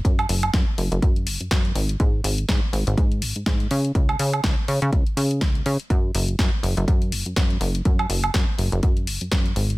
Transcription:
0.05 0.26 F#2 medium
0.05 kick loud
0.05 closed hi-hat medium
0.19 closed hi-hat soft
0.19 high woodblock medium
0.29 0.50 F#1 medium
0.29 open hi-hat loud
0.43 closed hi-hat medium
0.43 high woodblock medium
0.54 0.65 F#2 medium
0.54 kick loud
0.54 snare loud
0.54 closed hi-hat medium
0.78 0.90 F#1 loud
0.78 open hi-hat medium
0.92 1.01 F#1 loud
0.92 closed hi-hat medium
1.02 1.28 F#2 medium
1.02 kick loud
1.02 closed hi-hat medium
1.16 closed hi-hat soft
1.27 1.38 F#1 medium
1.27 open hi-hat loud
1.40 1.49 F#2 soft
1.40 closed hi-hat medium
1.51 1.72 F#2 medium
1.51 kick loud
1.51 snare loud
1.51 closed hi-hat medium
1.65 closed hi-hat soft
1.75 1.97 G#1 loud
1.75 open hi-hat medium
1.89 closed hi-hat medium
2.00 2.21 G#2 medium
2.00 kick loud
2.00 closed hi-hat medium
2.24 2.45 G#1 medium
2.24 open hi-hat loud
2.38 closed hi-hat medium
2.49 2.60 G#2 medium
2.49 kick loud
2.49 snare loud
2.49 closed hi-hat medium
2.73 2.85 G#1 loud
2.73 open hi-hat medium
2.87 2.96 G#1 loud
2.87 closed hi-hat soft
2.98 3.24 G#2 medium
2.98 kick loud
2.98 closed hi-hat medium
3.12 closed hi-hat soft
3.22 3.34 G#1 medium
3.22 open hi-hat loud
3.36 3.44 G#2 soft
3.36 closed hi-hat soft
3.46 3.67 G#2 medium
3.46 kick loud
3.46 snare loud
3.46 closed hi-hat medium
3.60 closed hi-hat soft
3.71 3.92 C#3 loud
3.71 open hi-hat loud
3.85 closed hi-hat medium
3.95 4.16 C#2 loud
3.95 kick loud
3.95 closed hi-hat medium
4.09 closed hi-hat soft
4.09 high woodblock medium
4.19 4.41 C#3 loud
4.19 open hi-hat loud
4.33 closed hi-hat medium
4.33 high woodblock medium
4.44 4.56 C#2 medium
4.44 kick loud
4.44 snare loud
4.44 closed hi-hat medium
4.68 4.80 C#3 medium
4.68 open hi-hat medium
4.82 4.91 C#3 loud
4.82 closed hi-hat soft
4.93 5.04 C#2 medium
4.93 kick loud
4.93 closed hi-hat medium
5.07 closed hi-hat soft
5.17 5.43 C#3 medium
5.17 open hi-hat loud
5.31 closed hi-hat soft
5.41 5.62 C#2 loud
5.41 kick loud
5.41 snare loud
5.41 closed hi-hat medium
5.55 closed hi-hat soft
5.66 5.78 C#3 loud
5.66 open hi-hat medium
5.80 closed hi-hat soft
5.90 6.11 F#2 medium
5.90 kick loud
5.90 closed hi-hat medium
6.15 6.36 F#1 loud
6.15 open hi-hat loud
6.28 closed hi-hat soft
6.39 6.51 F#2 medium
6.39 kick loud
6.39 snare loud
6.39 closed hi-hat medium
6.63 6.75 F#1 medium
6.63 open hi-hat medium
6.77 6.86 F#1 loud
6.77 closed hi-hat soft
6.88 7.14 F#2 medium
6.88 kick loud
6.88 closed hi-hat medium
7.02 closed hi-hat soft
7.12 7.24 F#1 medium
7.12 open hi-hat loud
7.26 7.34 F#2 soft
7.26 closed hi-hat soft
7.36 7.58 F#2 medium
7.36 kick loud
7.36 snare loud
7.36 closed hi-hat medium
7.50 closed hi-hat soft
7.61 7.82 F#1 loud
7.61 open hi-hat medium
7.75 closed hi-hat soft
7.85 8.06 F#2 medium
7.85 kick loud
7.85 closed hi-hat medium
7.99 closed hi-hat soft
7.99 high woodblock medium
8.09 8.31 F#1 medium
8.09 open hi-hat loud
8.24 closed hi-hat soft
8.24 high woodblock medium
8.34 8.46 F#2 medium
8.34 kick loud
8.34 snare loud
8.34 closed hi-hat medium
8.58 8.70 F#1 loud
8.58 open hi-hat medium
8.72 8.81 F#1 loud
8.72 closed hi-hat medium
8.83 9.09 F#2 medium
8.83 kick loud
8.83 closed hi-hat medium
8.97 closed hi-hat soft
9.07 9.19 F#1 medium
9.07 open hi-hat medium
9.21 9.30 F#2 soft
9.21 closed hi-hat medium
9.32 9.53 F#2 medium
9.32 kick loud
9.32 snare loud
9.32 closed hi-hat medium
9.46 closed hi-hat soft
9.56 9.77 G#1 loud
9.56 open hi-hat medium
9.70 closed hi-hat medium

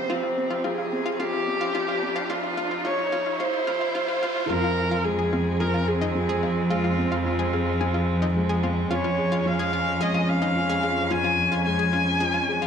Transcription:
0.00 4.46 C3 medium
0.00 0.09 F3 medium
0.00 0.12 C4 medium
0.00 0.11 C5 loud
0.00 riser medium
0.09 4.47 F2 medium
0.09 0.36 F3 medium
0.09 4.46 F3 medium
0.09 0.67 C4 loud
0.09 0.15 F4 loud
0.23 0.33 F4 medium
0.37 0.62 C4 medium
0.50 0.60 F4 loud
0.64 0.91 F3 medium
0.64 0.70 F4 medium
0.64 1.21 G#4 loud
0.78 0.88 F4 medium
0.92 1.18 C4 medium
1.06 1.15 F4 loud
1.20 1.46 F3 medium
1.20 1.25 F4 loud
1.20 2.32 G4 loud
1.33 1.43 F4 medium
1.47 1.73 C4 medium
1.61 1.70 F4 loud
1.75 2.01 F3 medium
1.75 1.80 F4 loud
1.88 1.98 F4 medium
2.02 2.28 C4 medium
2.16 2.25 F4 loud
2.30 2.55 F3 medium
2.30 2.35 F4 loud
2.30 2.87 F4 loud
2.43 2.53 F4 medium
2.57 2.83 F3 medium
2.57 2.63 F4 loud
2.71 2.80 F4 medium
2.85 3.10 F3 medium
2.85 2.90 F4 loud
2.85 3.40 C#5 loud
2.99 3.08 F4 medium
3.12 3.38 F3 medium
3.12 3.18 F4 loud
3.26 3.35 F4 medium
3.40 3.65 F3 medium
3.40 3.46 F4 loud
3.40 4.46 C5 medium
3.53 3.63 F4 medium
3.67 3.93 F3 medium
3.67 3.73 F4 loud
3.81 3.91 F4 medium
3.95 4.20 F3 medium
3.95 4.01 F4 loud
4.08 4.18 F4 medium
4.23 4.48 F3 medium
4.23 4.28 F4 loud
4.36 4.46 F4 medium
4.49 8.88 F2 medium
4.49 4.76 F3 medium
4.49 12.67 F3 medium
4.49 12.67 G#3 medium
4.49 8.87 C4 medium
4.49 4.56 F4 loud
4.49 5.06 A#4 loud
4.64 4.73 F4 medium
4.91 5.01 F4 loud
5.05 5.31 G#3 medium
5.05 5.61 G#4 loud
5.19 5.28 G#4 medium
5.33 5.59 C4 medium
5.33 5.38 F4 medium
5.60 5.76 F4 medium
5.60 5.66 G#4 medium
5.60 5.89 A#4 loud
5.74 5.83 F4 medium
5.88 6.70 G#4 loud
5.88 6.04 G#4 medium
6.01 6.07 D#4 loud
6.15 6.41 F3 medium
6.29 6.38 G#4 loud
6.43 6.48 F4 medium
6.70 6.96 G#3 medium
6.70 6.76 F4 loud
6.70 7.22 F4 loud
6.84 6.93 F4 medium
6.98 7.24 C4 medium
7.12 7.21 F4 loud
7.25 8.59 F4 medium
7.25 7.41 F4 medium
7.39 7.48 G#4 medium
7.53 7.59 F4 medium
7.53 7.69 G#4 medium
7.81 8.07 F3 medium
7.81 7.86 G#4 medium
7.94 8.03 F4 medium
8.22 8.27 D#4 loud
8.36 8.62 G#3 medium
8.49 8.59 G#4 loud
8.63 8.89 C4 medium
8.63 8.69 F4 medium
8.91 12.67 F2 loud
8.91 12.67 C#4 medium
8.91 8.96 F4 loud
8.91 9.06 F4 medium
8.91 9.48 C#5 medium
9.04 9.14 F4 medium
9.18 9.34 G#4 medium
9.32 9.41 F4 loud
9.46 9.72 F3 medium
9.46 10.03 F5 loud
9.59 9.69 G#4 loud
9.73 9.79 F4 medium
10.01 10.27 G#3 medium
10.01 10.06 G#4 loud
10.01 10.30 D#5 loud
10.14 10.24 F4 medium
10.28 10.54 C#4 medium
10.28 11.13 F5 loud
10.42 10.47 D#4 loud
10.56 10.71 F4 medium
10.69 10.79 G#4 loud
10.83 10.89 F4 medium
10.83 10.99 G#4 medium
11.10 11.37 F3 medium
11.10 11.16 F4 loud
11.10 11.65 G#5 loud
11.24 11.34 F4 medium
11.52 11.61 F4 loud
11.65 11.92 G#3 medium
11.65 12.67 G#5 loud
11.79 11.89 G#4 medium
11.93 12.19 C#4 medium
11.93 11.99 F4 medium
12.20 12.36 F4 medium
12.20 12.26 G#4 loud
12.34 12.44 F4 medium
12.48 12.64 G#4 medium
12.62 12.67 F4 medium

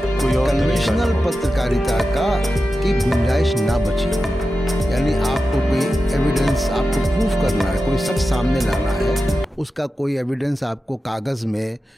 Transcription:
0.00 0.41 G1 medium
0.00 3.64 D3 medium
0.00 9.44 F3 medium
0.00 3.64 G3 medium
0.00 3.64 A#3 medium
0.00 1.41 F4 medium
0.00 0.30 G4 loud
0.00 darbuka ka medium
0.19 darbuka tek medium
0.19 cabasa medium
0.31 0.46 D5 medium
0.31 kick medium
0.31 cabasa medium
0.47 0.82 G1 medium
0.47 cabasa soft
0.59 darbuka dum medium
0.75 0.86 A#4 medium
0.75 cabasa medium
0.87 1.25 D2 medium
0.87 1.02 G4 medium
0.87 kick loud
0.87 snare loud
0.87 cabasa medium
1.04 darbuka tek medium
1.04 cabasa soft
1.32 cabasa medium
1.43 1.81 G1 loud
1.43 3.65 G4 medium
1.43 1.70 D5 medium
1.43 kick loud
1.43 cabasa medium
1.60 cabasa soft
1.71 1.98 G4 medium
1.71 darbuka ka medium
1.87 2.22 G1 medium
1.87 darbuka ka medium
1.87 cabasa medium
1.99 2.14 D5 medium
1.99 kick loud
1.99 snare medium
1.99 cabasa medium
2.16 darbuka tek medium
2.16 cabasa soft
2.28 2.65 G1 medium
2.28 darbuka ka soft
2.43 2.54 A#4 medium
2.43 darbuka tek medium
2.43 cabasa medium
2.55 2.70 G4 medium
2.55 kick loud
2.55 cabasa medium
2.72 3.07 G1 medium
2.72 cabasa soft
3.00 darbuka dum medium
3.00 cabasa medium
3.11 3.49 D2 loud
3.11 3.38 D5 medium
3.11 kick loud
3.11 snare loud
3.11 cabasa medium
3.29 cabasa soft
3.40 3.67 G4 medium
3.57 cabasa medium
3.68 4.05 F1 loud
3.68 8.13 D#3 medium
3.68 8.13 A3 medium
3.68 8.13 C4 medium
3.68 9.44 F4 medium
3.68 3.83 D5 loud
3.68 kick loud
3.68 cabasa medium
3.85 cabasa soft
3.97 darbuka ka soft
4.11 4.47 F1 medium
4.11 4.23 A4 medium
4.11 darbuka ka medium
4.11 cabasa medium
4.23 4.39 G4 medium
4.23 kick loud
4.23 snare loud
4.23 cabasa medium
4.40 darbuka tek medium
4.40 cabasa soft
4.52 4.89 F1 medium
4.52 darbuka ka soft
4.67 darbuka tek medium
4.67 cabasa medium
4.80 5.07 D5 medium
4.80 kick medium
4.80 cabasa medium
4.96 5.31 F1 medium
4.96 cabasa soft
5.08 5.35 G4 medium
5.08 darbuka dum medium
5.25 cabasa medium
5.36 5.73 C2 medium
5.36 5.51 D5 medium
5.36 kick loud
5.36 snare loud
5.36 cabasa medium
5.53 darbuka tek medium
5.53 cabasa soft
5.80 5.91 A4 medium
5.80 cabasa medium
5.92 6.30 F1 medium
5.92 6.07 G4 medium
5.92 kick medium
5.92 cabasa medium
6.09 cabasa soft
6.21 darbuka ka soft
6.36 6.71 F1 medium
6.36 darbuka ka medium
6.36 cabasa medium
6.48 6.75 D5 medium
6.48 kick loud
6.48 snare medium
6.48 cabasa medium
6.64 darbuka tek medium
6.64 cabasa soft
6.76 7.14 F1 medium
6.76 7.03 G4 medium
6.76 darbuka ka medium
6.93 darbuka ka soft
6.93 darbuka tek medium
6.93 cabasa medium
7.04 7.19 D5 medium
7.04 kick loud
7.04 cabasa medium
7.20 7.55 F1 medium
7.20 cabasa soft
7.32 7.47 D5 medium
7.48 7.55 G4 medium
7.48 darbuka dum medium
7.48 cabasa medium
7.60 7.98 F1 medium
7.60 7.69 C5 medium
7.60 kick loud
7.60 snare loud
7.60 cabasa medium
7.76 7.83 D5 medium
7.76 cabasa soft
8.05 cabasa medium
8.16 8.54 G1 loud
8.16 9.44 D3 medium
8.16 9.44 G3 medium
8.16 9.44 A#3 medium
8.16 8.31 G4 medium
8.16 kick medium
8.16 open hi-hat soft
8.16 cabasa soft
8.33 cabasa soft
8.45 darbuka ka medium
8.60 8.95 G1 medium
8.60 open hi-hat medium
8.60 darbuka ka medium
8.60 cabasa medium
8.72 8.99 D5 medium
8.72 kick loud
8.72 snare medium
8.72 open hi-hat soft
8.72 cabasa medium
8.88 darbuka tek medium
8.88 cabasa soft
9.00 9.38 G1 medium
9.00 9.27 G4 loud
9.00 darbuka ka soft
9.16 open hi-hat soft
9.16 darbuka tek medium
9.16 cabasa medium
9.28 9.43 D5 loud
9.28 kick loud
9.28 open hi-hat soft
9.28 cabasa medium

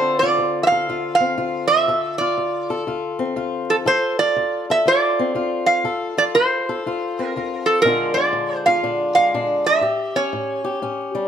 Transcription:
0.00 0.36 D2 medium
0.00 3.87 D3 medium
0.00 1.20 C4 medium
0.00 0.22 F4 medium
0.00 0.72 A4 medium
0.00 0.19 C5 medium
0.19 0.89 F4 medium
0.19 0.62 D5 medium
0.38 0.84 D2 medium
0.63 0.67 E5 medium
0.63 1.14 F5 medium
0.72 1.88 A4 medium
0.89 1.35 D2 medium
0.89 1.37 F4 medium
1.15 1.67 F5 medium
1.20 1.91 C4 medium
1.38 1.84 D2 medium
1.38 2.20 F4 medium
1.67 2.18 E5 medium
1.88 2.34 D2 medium
1.88 2.70 A4 medium
2.18 2.87 F4 medium
2.18 2.82 D5 medium
2.38 2.83 D2 medium
2.70 3.86 A4 medium
2.87 3.33 D2 medium
2.87 3.36 F4 medium
3.19 3.88 C4 medium
3.36 3.82 D2 medium
3.36 4.19 F4 medium
3.70 3.75 A4 medium
3.85 4.32 D2 medium
3.85 4.70 A4 medium
3.85 4.19 C5 loud
4.19 4.87 F4 medium
4.19 4.65 D5 medium
4.36 4.82 D2 medium
4.70 5.83 A4 medium
4.70 4.87 E5 medium
4.86 5.31 D2 medium
4.86 5.35 F4 medium
4.86 5.71 D5 medium
5.19 5.83 C4 medium
5.35 5.81 D2 medium
5.35 6.17 F4 medium
5.66 6.19 F5 medium
5.84 6.30 D2 medium
5.84 6.66 A4 medium
6.17 6.86 F4 medium
6.17 6.23 D5 medium
6.35 6.81 D2 medium
6.35 7.27 C5 medium
6.69 7.82 A4 medium
6.86 7.31 D2 medium
6.86 7.35 F4 medium
7.19 7.83 C4 medium
7.27 7.70 A#4 medium
7.36 7.81 D2 medium
7.36 7.83 F4 medium
7.66 7.81 A4 medium
7.82 8.30 A#2 medium
7.82 9.83 D3 medium
7.82 9.16 G#3 medium
7.82 8.16 A#4 medium
7.86 8.15 D4 medium
7.86 8.66 F4 medium
8.14 8.82 D4 medium
8.14 8.66 D5 medium
8.33 8.79 A#2 medium
8.66 9.81 F4 medium
8.66 9.14 F5 medium
8.83 9.29 A#2 medium
8.83 9.33 D4 medium
9.15 9.81 G#3 medium
9.15 9.66 F5 medium
9.34 9.80 A#2 medium
9.34 9.81 D4 medium
9.66 10.17 E5 medium
9.81 10.28 A2 medium
9.81 10.63 G4 medium
10.16 10.81 C#4 medium
10.16 10.79 C#5 medium
10.33 10.79 A2 medium
10.64 11.28 G4 medium
10.82 11.28 A2 medium
10.82 11.28 C#4 medium
11.15 11.28 G3 medium

